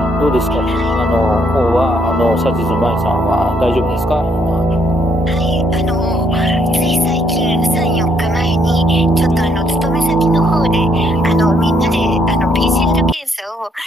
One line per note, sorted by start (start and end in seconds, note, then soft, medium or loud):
0.00 3.89 A1 medium
0.00 3.89 E2 medium
0.00 13.12 E3 medium
0.00 13.12 E4 medium
0.00 13.12 A4 medium
0.00 3.94 E5 medium
0.00 13.12 A5 medium
3.90 13.12 A1 medium
3.90 13.12 E2 medium